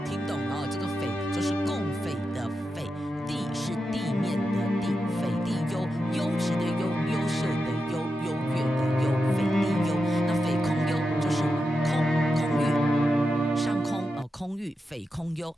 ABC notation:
X:1
M:3/4
L:1/8
Q:1/4=64
K:Gm
V:1 name="Cello"
G4- G z | [K:Bb] D6 | G6 | F6- |
F6 |]
V:2 name="Cello"
D6 | [K:Bb] B,6 | E6- | E6- |
E2 D4 |]
V:3 name="Cello" clef=bass
B,2 D A, B, D,- | [K:Bb] D, A, G,2 F, E, | F,2 E,2 z C,- | C, G, F,2 E, D, |
E,2 D,2 z2 |]
V:4 name="Cello" clef=bass
G,,6 | [K:Bb] B,,6- | B,,6 | A,,6 |
B,,6 |]